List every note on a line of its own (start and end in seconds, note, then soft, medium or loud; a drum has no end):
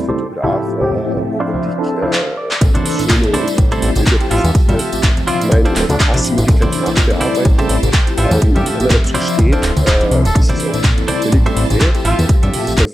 0.00 1.39 A4 medium
0.00 1.39 G5 medium
0.00 0.42 C6 medium
0.09 0.20 G3 medium
0.09 0.20 A3 medium
0.09 0.21 C4 medium
0.09 0.21 E4 medium
0.09 0.26 G4 medium
0.09 0.21 A4 medium
0.09 0.26 A4 medium
0.09 0.26 C5 medium
0.09 tambourine medium
0.09 high conga medium
0.19 tambourine medium
0.33 tambourine soft
0.43 0.65 A2 medium
0.43 0.65 F3 medium
0.43 2.11 F3 medium
0.43 0.65 A3 medium
0.43 1.40 A3 medium
0.43 0.84 A3 medium
0.43 0.65 C4 medium
0.43 0.84 E4 medium
0.43 0.65 E4 medium
0.43 0.56 F4 medium
0.43 0.84 F4 medium
0.43 0.84 G4 medium
0.43 0.66 G4 medium
0.43 0.84 A4 medium
0.43 1.39 E5 medium
0.43 high conga medium
0.57 tambourine medium
0.67 1.02 A2 medium
0.67 1.02 F3 medium
0.67 1.02 A3 medium
0.67 1.03 C4 medium
0.67 1.03 G4 medium
0.67 1.03 E5 medium
0.67 tambourine medium
0.81 0.91 G4 medium
0.81 tambourine soft
0.81 high conga medium
0.91 muted clean electric guitar stroke soft
0.91 low conga medium
1.05 1.38 A2 medium
1.05 1.38 F3 medium
1.05 1.38 A3 medium
1.05 1.38 C4 medium
1.05 1.38 G4 medium
1.05 1.38 E5 medium
1.05 tambourine medium
1.16 tambourine medium
1.16 high conga medium
1.30 tambourine soft
1.40 1.75 F3 medium
1.40 1.75 C4 medium
1.40 1.89 D4 loud
1.40 1.75 D4 medium
1.40 2.12 D4 medium
1.40 1.88 E4 medium
1.40 1.89 F4 medium
1.40 2.12 C5 medium
1.40 1.89 C5 medium
1.40 1.75 D5 medium
1.40 1.75 E5 medium
1.40 2.12 E5 medium
1.54 tambourine medium
1.54 high conga medium
1.64 tambourine medium
1.78 1.98 F3 medium
1.78 1.98 C4 medium
1.78 1.98 D4 medium
1.78 1.99 E4 medium
1.78 1.99 A4 loud
1.78 tambourine soft
1.89 2.02 A5 medium
2.02 2.13 F3 medium
2.02 2.13 C4 medium
2.02 2.13 D4 medium
2.02 2.13 E4 medium
2.02 2.13 F4 medium
2.02 2.13 A4 medium
2.02 2.13 C5 medium
2.02 tambourine medium
2.02 high conga medium
2.13 clap loud
2.37 2.60 D5 medium
2.51 clap medium
2.61 2.70 A#1 loud
2.61 2.96 E3 medium
2.61 2.96 A#3 medium
2.61 2.96 C4 medium
2.61 3.57 D4 medium
2.61 2.96 D4 medium
2.61 3.57 A4 medium
2.61 2.96 A4 medium
2.61 4.29 C5 medium
2.61 3.57 E5 medium
2.61 muted clean electric guitar stroke loud
2.61 kick loud
2.61 closed hi-hat medium
2.61 tambourine medium
2.75 3.04 D4 loud
2.75 3.05 E4 medium
2.75 3.05 A4 medium
2.75 3.05 C5 medium
2.75 closed hi-hat soft
2.75 tambourine soft
2.75 high conga medium
2.75 low conga loud
2.86 open hi-hat loud
2.99 3.08 A#1 soft
2.99 3.31 E3 medium
2.99 3.31 A#3 medium
2.99 3.31 C4 medium
2.99 3.32 D4 medium
2.99 3.32 A4 medium
2.99 closed hi-hat soft
2.99 tambourine medium
3.10 3.18 A#1 loud
3.10 kick loud
3.10 clap loud
3.10 closed hi-hat loud
3.23 closed hi-hat soft
3.23 tambourine soft
3.23 low conga medium
3.34 3.68 G3 medium
3.34 3.69 A3 medium
3.34 3.69 C4 medium
3.34 3.48 D4 loud
3.34 3.48 E4 medium
3.34 3.69 E4 medium
3.34 3.48 A4 medium
3.34 3.48 C5 loud
3.34 3.69 D5 medium
3.34 open hi-hat loud
3.34 high conga medium
3.48 closed hi-hat soft
3.48 tambourine medium
3.58 3.74 A1 loud
3.58 5.26 G4 medium
3.58 5.26 A5 medium
3.58 muted clean electric guitar stroke soft
3.58 kick loud
3.58 closed hi-hat loud
3.71 3.92 G3 loud
3.71 3.92 A3 medium
3.71 3.92 C4 medium
3.71 3.89 E4 loud
3.71 3.92 E4 medium
3.71 3.89 G4 loud
3.71 3.89 A4 loud
3.71 3.92 A4 loud
3.71 3.90 C5 loud
3.71 closed hi-hat soft
3.71 tambourine soft
3.82 3.91 A1 medium
3.82 open hi-hat loud
3.95 4.03 A1 medium
3.95 closed hi-hat soft
3.95 tambourine medium
3.95 high conga medium
4.06 4.25 E4 medium
4.06 4.26 G4 medium
4.06 4.26 A4 medium
4.06 4.26 C5 medium
4.06 kick loud
4.06 clap loud
4.06 closed hi-hat loud
4.20 4.41 F3 medium
4.20 4.41 A3 medium
4.20 4.41 C4 medium
4.20 4.41 E4 medium
4.20 4.41 G4 loud
4.20 closed hi-hat soft
4.20 tambourine soft
4.30 4.39 A1 medium
4.30 4.60 F4 loud
4.30 4.43 F4 loud
4.30 4.61 G4 medium
4.30 4.61 A4 medium
4.30 6.46 E5 medium
4.30 4.61 E5 loud
4.30 open hi-hat medium
4.44 4.51 E2 loud
4.44 closed hi-hat soft
4.44 tambourine medium
4.44 low conga medium
4.55 4.66 G2 soft
4.55 4.89 F3 medium
4.55 4.90 A3 medium
4.55 4.90 C4 medium
4.55 4.90 G4 medium
4.55 4.90 E5 medium
4.55 kick loud
4.55 closed hi-hat medium
4.55 tambourine medium
4.68 4.75 G2 medium
4.68 4.98 F4 medium
4.68 4.98 G4 medium
4.68 4.98 A4 medium
4.68 4.98 E5 medium
4.68 closed hi-hat soft
4.68 tambourine soft
4.68 high conga medium
4.68 low conga loud
4.79 open hi-hat loud
4.92 5.01 A1 soft
4.92 5.25 F3 medium
4.92 5.25 A3 medium
4.92 5.25 C4 medium
4.92 5.25 G4 medium
4.92 5.25 E5 medium
4.92 closed hi-hat soft
4.92 tambourine medium
5.03 5.12 A1 loud
5.03 kick loud
5.03 clap loud
5.03 closed hi-hat medium
5.17 closed hi-hat soft
5.17 tambourine soft
5.17 low conga medium
5.27 5.62 F3 medium
5.27 6.47 F3 medium
5.27 5.62 C4 medium
5.27 5.62 D4 medium
5.27 5.57 E4 medium
5.27 5.57 F4 medium
5.27 5.40 F4 loud
5.27 5.57 C5 medium
5.27 5.57 D5 medium
5.27 5.63 D5 medium
5.27 5.62 E5 medium
5.27 6.47 C6 medium
5.27 open hi-hat loud
5.27 high conga medium
5.41 closed hi-hat soft
5.41 tambourine medium
5.51 5.65 D2 medium
5.51 kick loud
5.51 closed hi-hat loud
5.51 tambourine medium
5.51 low conga medium
5.65 5.74 D1 soft
5.65 5.85 F3 loud
5.65 5.85 C4 medium
5.65 5.86 D4 loud
5.65 5.83 E4 loud
5.65 5.86 E4 loud
5.65 5.83 F4 loud
5.65 5.86 A4 loud
5.65 5.83 C5 loud
5.65 5.83 D5 loud
5.65 closed hi-hat soft
5.65 tambourine soft
5.76 5.84 D1 medium
5.76 clap medium
5.76 open hi-hat loud
5.89 5.96 D2 loud
5.89 6.24 D4 medium
5.89 closed hi-hat soft
5.89 tambourine medium
5.89 high conga loud
6.00 6.19 E4 medium
6.00 6.19 F4 medium
6.00 6.19 C5 medium
6.00 6.19 D5 medium
6.00 kick loud
6.00 clap loud
6.00 closed hi-hat medium
6.13 6.20 C2 loud
6.13 6.34 F3 medium
6.13 6.34 C4 medium
6.13 6.34 D4 medium
6.13 6.34 E4 medium
6.13 6.35 G4 loud
6.13 closed hi-hat soft
6.13 tambourine soft
6.24 6.35 A1 soft
6.24 open hi-hat loud
6.38 6.45 A1 medium
6.38 muted clean electric guitar stroke soft
6.38 closed hi-hat soft
6.38 tambourine medium
6.48 6.57 A#1 loud
6.48 6.83 E3 medium
6.48 6.83 A#3 medium
6.48 6.83 C4 medium
6.48 6.83 D4 medium
6.48 7.44 E4 medium
6.48 6.83 A4 medium
6.48 8.16 C5 medium
6.48 7.44 D5 medium
6.48 9.12 A5 medium
6.48 muted clean electric guitar stroke loud
6.48 kick loud
6.48 closed hi-hat medium
6.48 tambourine medium
6.62 6.91 E4 medium
6.62 6.92 A4 medium
6.62 6.92 C5 medium
6.62 6.92 D5 medium
6.62 closed hi-hat soft
6.62 tambourine soft
6.62 high conga medium
6.62 low conga medium
6.73 open hi-hat loud
6.86 6.95 A#1 soft
6.86 7.18 E3 medium
6.86 7.19 A#3 medium
6.86 7.19 C4 medium
6.86 7.19 D4 medium
6.86 7.19 A4 medium
6.86 closed hi-hat soft
6.86 tambourine medium
6.97 7.05 A#1 medium
6.97 kick loud
6.97 clap loud
6.97 closed hi-hat medium
6.97 tambourine medium
7.10 closed hi-hat soft
7.10 tambourine soft
7.10 low conga medium
7.21 7.56 G3 medium
7.21 7.56 A3 medium
7.21 7.56 C4 medium
7.21 7.35 E4 medium
7.21 7.56 E4 medium
7.21 7.35 A4 medium
7.21 7.35 C5 medium
7.21 7.35 D5 loud
7.21 7.56 D5 medium
7.21 open hi-hat loud
7.21 high conga medium
7.35 closed hi-hat soft
7.35 tambourine medium
7.45 7.61 A1 loud
7.45 8.17 G4 medium
7.45 muted clean electric guitar stroke soft
7.45 kick loud
7.45 closed hi-hat medium
7.45 tambourine medium
7.58 7.79 G3 loud
7.58 7.79 A3 medium
7.58 7.79 C4 medium
7.58 7.79 E4 medium
7.58 7.76 G4 loud
7.58 7.76 A4 loud
7.58 7.79 A4 loud
7.58 7.76 C5 loud
7.58 7.76 E5 loud
7.58 closed hi-hat soft
7.58 tambourine soft
7.69 7.78 A1 medium
7.69 open hi-hat loud
7.83 7.90 A1 medium
7.83 closed hi-hat soft
7.83 tambourine medium
7.83 high conga medium
7.93 8.12 G4 medium
7.93 8.13 A4 medium
7.93 8.13 C5 medium
7.93 8.13 G5 loud
7.93 kick loud
7.93 clap loud
7.93 closed hi-hat medium
7.93 tambourine medium
8.07 8.28 F3 medium
8.07 8.28 A3 medium
8.07 8.28 C4 medium
8.07 8.28 E4 medium
8.07 8.28 G4 loud
8.07 closed hi-hat soft
8.07 tambourine soft
8.18 8.26 A1 medium
8.18 8.30 F4 medium
8.18 8.47 F4 medium
8.18 8.47 G4 medium
8.18 9.14 G4 medium
8.18 8.48 A4 loud
8.18 8.48 E5 loud
8.18 10.34 E5 medium
8.18 open hi-hat loud
8.31 8.38 E2 loud
8.31 closed hi-hat soft
8.31 tambourine medium
8.31 low conga medium
8.42 8.53 G2 soft
8.42 8.77 F3 medium
8.42 8.77 A3 medium
8.42 8.77 C4 medium
8.42 8.77 G4 medium
8.42 8.77 E5 medium
8.42 kick loud
8.42 closed hi-hat medium
8.55 8.62 G2 medium
8.55 8.85 F4 loud
8.55 8.65 G4 medium
8.55 8.85 G4 medium
8.55 8.85 A4 medium
8.55 8.85 E5 medium
8.55 closed hi-hat soft
8.55 tambourine soft
8.55 high conga medium
8.55 low conga medium
8.66 open hi-hat loud
8.80 8.88 A1 soft
8.80 9.12 F3 medium
8.80 9.12 A3 medium
8.80 9.12 C4 medium
8.80 9.12 G4 medium
8.80 9.12 E5 medium
8.80 closed hi-hat soft
8.80 tambourine medium
8.90 8.99 A1 loud
8.90 kick loud
8.90 clap loud
8.90 closed hi-hat medium
9.04 closed hi-hat soft
9.04 tambourine soft
9.04 low conga medium
9.14 9.49 F3 medium
9.14 10.34 F3 medium
9.14 9.49 C4 medium
9.14 9.49 D4 medium
9.14 9.44 E4 medium
9.14 9.44 F4 medium
9.14 9.44 C5 medium
9.14 9.44 D5 medium
9.14 9.50 D5 medium
9.14 9.49 E5 medium
9.14 10.34 C6 medium
9.14 open hi-hat loud
9.14 high conga medium
9.28 closed hi-hat soft
9.28 tambourine medium
9.38 9.52 D2 medium
9.38 kick loud
9.38 closed hi-hat medium
9.38 tambourine medium
9.38 low conga medium
9.52 9.61 D1 soft
9.52 9.73 F3 loud
9.52 9.73 C4 medium
9.52 9.73 D4 medium
9.52 9.70 E4 loud
9.52 9.73 E4 loud
9.52 9.70 F4 loud
9.52 9.73 A4 loud
9.52 9.70 C5 loud
9.52 9.70 D5 loud
9.52 closed hi-hat soft
9.52 tambourine soft
9.63 9.71 D1 medium
9.63 clap medium
9.63 open hi-hat loud
9.77 9.83 D2 medium
9.77 closed hi-hat soft
9.77 tambourine medium
9.77 high conga medium
9.87 10.03 D1 medium
9.87 10.06 E4 medium
9.87 10.06 F4 medium
9.87 10.06 C5 medium
9.87 10.06 D5 medium
9.87 kick loud
9.87 clap loud
9.87 closed hi-hat medium
9.87 tambourine medium
10.00 10.21 F3 loud
10.00 10.21 C4 medium
10.00 10.21 D4 medium
10.00 10.22 E4 medium
10.00 10.22 G4 loud
10.00 closed hi-hat soft
10.00 tambourine soft
10.11 10.26 C2 loud
10.11 open hi-hat medium
10.25 10.32 D1 loud
10.25 10.41 A4 medium
10.25 muted clean electric guitar stroke soft
10.25 closed hi-hat soft
10.25 tambourine medium
10.35 10.44 A#1 loud
10.35 10.70 E3 medium
10.35 10.70 A#3 medium
10.35 10.70 C4 medium
10.35 10.70 D4 medium
10.35 11.31 E4 medium
10.35 10.71 A4 medium
10.35 12.03 C5 medium
10.35 11.31 D5 medium
10.35 12.85 A5 medium
10.35 muted clean electric guitar stroke loud
10.35 kick loud
10.35 closed hi-hat medium
10.35 tambourine medium
10.49 10.79 E4 medium
10.49 10.79 A4 medium
10.49 10.79 C5 medium
10.49 10.79 D5 medium
10.49 closed hi-hat soft
10.49 tambourine soft
10.49 high conga medium
10.49 low conga medium
10.60 open hi-hat loud
10.73 10.82 A#1 soft
10.73 11.06 E3 medium
10.73 11.06 A#3 medium
10.73 11.06 C4 medium
10.73 11.06 D4 medium
10.73 11.06 A4 medium
10.73 closed hi-hat soft
10.73 tambourine medium
10.84 10.93 A#1 loud
10.84 kick loud
10.84 clap loud
10.84 closed hi-hat medium
10.98 closed hi-hat soft
10.98 tambourine soft
10.98 low conga medium
11.08 11.43 G3 medium
11.08 11.43 A3 medium
11.08 11.43 C4 medium
11.08 11.22 E4 medium
11.08 11.43 E4 medium
11.08 11.22 A4 medium
11.08 11.22 C5 medium
11.08 11.43 D5 medium
11.08 11.22 D5 medium
11.08 open hi-hat loud
11.08 high conga medium
11.22 closed hi-hat soft
11.22 tambourine medium
11.32 11.49 A1 loud
11.32 12.85 G4 medium
11.32 muted clean electric guitar stroke soft
11.32 kick loud
11.32 closed hi-hat medium
11.32 tambourine medium
11.46 11.66 G3 loud
11.46 11.66 A3 medium
11.46 11.66 C4 medium
11.46 11.66 E4 loud
11.46 11.63 G4 loud
11.46 11.63 A4 loud
11.46 11.66 A4 loud
11.46 11.64 C5 loud
11.46 11.64 E5 loud
11.46 closed hi-hat soft
11.46 tambourine soft
11.56 11.65 A1 medium
11.56 open hi-hat loud
11.70 11.77 A1 medium
11.70 closed hi-hat soft
11.70 tambourine medium
11.70 high conga medium
11.80 12.00 G4 medium
11.80 12.00 A4 medium
11.80 12.00 C5 medium
11.80 12.00 E5 medium
11.80 kick loud
11.80 clap loud
11.80 closed hi-hat medium
11.80 tambourine medium
11.94 12.15 F3 medium
11.94 12.15 A3 medium
11.94 12.15 C4 medium
11.94 12.15 E4 medium
11.94 12.15 G4 loud
11.94 closed hi-hat soft
11.94 tambourine soft
12.05 12.13 A1 medium
12.05 12.35 F4 medium
12.05 12.17 F4 loud
12.05 12.35 G4 medium
12.05 12.35 A4 medium
12.05 12.85 E5 medium
12.05 12.35 E5 loud
12.05 open hi-hat medium
12.19 12.25 E2 loud
12.19 closed hi-hat soft
12.19 tambourine medium
12.19 low conga medium
12.29 12.40 G2 soft
12.29 12.64 F3 medium
12.29 12.64 A3 medium
12.29 12.64 C4 medium
12.29 12.64 G4 medium
12.29 12.64 E5 medium
12.29 kick loud
12.29 closed hi-hat medium
12.43 12.50 G2 medium
12.43 12.72 F4 medium
12.43 12.72 G4 medium
12.43 12.72 A4 medium
12.43 12.73 E5 loud
12.43 closed hi-hat soft
12.43 tambourine soft
12.43 high conga medium
12.43 low conga medium
12.54 open hi-hat loud
12.67 12.76 A1 soft
12.67 12.85 F3 medium
12.67 12.85 A3 medium
12.67 12.85 C4 medium
12.67 12.85 G4 medium
12.67 12.85 E5 medium
12.67 closed hi-hat soft
12.67 tambourine medium
12.78 12.85 A1 loud
12.78 kick loud
12.78 clap loud
12.78 closed hi-hat medium